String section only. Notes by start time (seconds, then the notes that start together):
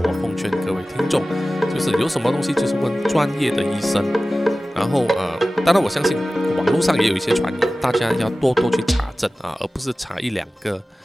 0.04 D#3 C#4 F#4
2.57 F3 G#4
4.78 F#3 D#4 A#4
7.31 D#3 B3